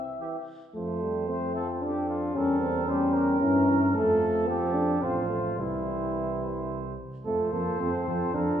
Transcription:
Already playing: C4 E5
0.20 E3 G4
0.75 F2 F3 A3 C5
1.02 G3
1.29 A3 C4 C5
1.55 F3 A4
1.82 D4 G4 A4
2.09 F4
2.34 E2 G3 C#4 A4 A#4
2.61 C4
2.87 G3 C#4 G4 C5
3.13 A#4
3.40 G2 E3 C#4
3.68 E3
3.94 F2 F3 A3 A4
4.48 C4 G4 A4
4.74 D4
5.02 A1 F3 C4 F4 C5
5.30 A3
5.58 C2 E3 G3 E4 C5
7.25 F2 F3 A3 A4 C5
7.52 F2 F3 A#3 A4
7.80 F2 F3 C4 A4
8.07 F2 F3 A4
8.33 F2 F3 D4 A4 A#4

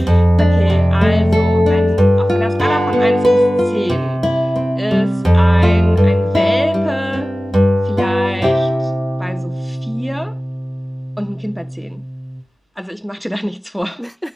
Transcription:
0.07 F2
0.39 D4
0.70 C3
1.01 A3
1.32 A4
1.66 D4
1.98 G2
2.30 F4
2.60 D3
2.93 B3
3.25 B4
3.59 F4
3.89 C3
4.23 E4
4.56 C4
4.91 G3
5.25 F2
5.62 A3 F4
5.97 G2
6.35 E4
6.74 G3
7.13 C4
7.54 G2
7.97 B3 F4
8.42 C3 E4 G4 C5 E5

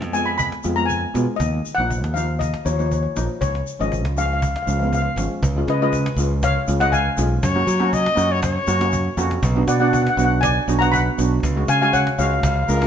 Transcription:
0.02 F2, cajon slap
0.13 G#3 B3 F4 G#5, shaker
0.26 B5, cajon slap
0.38 B5, cajon bass, shaker
0.52 cajon slap
0.63 F2 G#3 B3 F4, cajon slap, shaker
0.76 G#3 B3 F4 A#5, shaker
0.86 G#5, shaker
0.90 cajon bass
1.14 B2 G#3 B3 F4, cajon slap, shaker
1.28 cajon slap
1.36 D#2 D#5, cajon bass, shaker
1.65 cajon slap, shaker
1.75 A#1 F3 F#5, cajon slap
1.79 A#3 D#4
1.90 cajon bass, shaker
2.03 D#2, cajon slap
2.14 F3 A#3 D#4 F5, cajon slap, shaker
2.29 cajon slap
2.39 D#5, cajon bass, shaker
2.54 cajon slap
2.65 D#2 F3 A#3 D#4 C#5, shaker
2.73 C#5
2.78 F3 A#3 D#4 C#5, shaker
2.86 C#5
2.91 C#5, cajon bass, shaker
3.03 C#5
3.16 A#1 F3 A#3 D#4, cajon slap, shaker
3.30 cajon slap
3.41 C#2 C#5, cajon bass, shaker
3.55 cajon slap
3.67 cajon slap, shaker
3.79 G#1 F3 G#3 C#4 D#5, shaker
3.92 cajon bass, shaker
4.04 C#2, cajon slap
4.17 F3 G#3 C#4 F5, cajon slap, shaker
4.26 F5
4.30 F5, cajon slap
4.41 F5, cajon bass, shaker
4.48 F5
4.56 F5, cajon slap
4.63 F3 F5
4.67 C#2 G#3 C#4 F5, shaker
4.79 F3 G#3 B3 F5, shaker
4.87 F5
4.93 F5, cajon bass, shaker
5.02 F5
5.16 G#1 F3 G#3 C#4, cajon slap, shaker
5.31 cajon slap
5.42 C#2, cajon bass, shaker
5.56 G#3 C#4 F4
5.68 C#3 B4 D#5, cajon slap
5.81 G#3 C#4 F4 B4 D#5, cajon slap
5.93 cajon bass, shaker
6.06 cajon slap
6.16 C#2 G#3 C#4 F4, cajon slap, shaker
6.31 cajon slap
6.42 C#5 F5, cajon bass, cajon slap, shaker
6.68 C#2 G#3 C#4 F4, cajon slap, shaker
6.80 G#3 C#4 F4 D#5 F#5, cajon slap, shaker
6.92 F5 G#5, cajon bass, shaker
7.17 B1 G#3 C#4 F4, shaker
7.43 F#2 C#5, cajon bass, shaker
7.55 A#3 C#4 F#4
7.67 F#3, cajon slap, shaker
7.79 A#3 C#4 F#4, cajon slap
7.93 D#5, cajon bass, shaker
8.06 cajon slap
8.16 F#2 A#3 C#4 F#4, shaker
8.32 C#5
8.42 C#5, cajon bass, cajon slap, shaker
8.67 F#2 A#3 C#4 F#4, shaker
8.81 A#3 C#4 F#4, cajon slap, shaker
8.92 cajon bass, shaker
9.17 F2 A#3 C#4 F#4, shaker
9.31 cajon slap
9.43 B1, cajon bass, shaker
9.55 B3 D4 F#4
9.67 B2 D5 F#5, cajon slap, shaker
9.80 B3 D4 F#4 D5 F#5, cajon slap
9.88 F#5
9.93 F#5, cajon bass, shaker
10.02 F#5
10.07 F#5, cajon slap
10.17 B1 B3 D4 F#4 F#5, shaker
10.24 F#5
10.41 D5 G#5, cajon bass, cajon slap, shaker
10.68 B1 B3 D4 F#4, cajon slap, shaker
10.79 B3 D4 F#5 A#5, cajon slap, shaker
10.83 F#4
10.92 F#5 B5, cajon bass, shaker
11.18 B1 B3 D4 F#4, cajon slap, shaker
11.32 cajon slap
11.43 C#2, cajon bass, shaker
11.56 G#3 C#4 F#4
11.68 C#3 F5 G#5, cajon slap, shaker
11.81 G#3 C#4 F#4 F5 G#5, shaker
11.93 C#5 F#5, cajon bass, shaker
12.07 cajon slap
12.18 C#2 G#3 C#4 F#4 C#5 F5, cajon slap, shaker
12.26 F5
12.31 F5, cajon slap
12.40 C#2 F5, cajon bass, cajon slap, shaker
12.48 F5
12.56 F5
12.63 F5
12.68 C#2 G#3 C#4 F4 A#4 F5, cajon slap, shaker
12.77 F5
12.81 G#3 C#4 F4, cajon slap

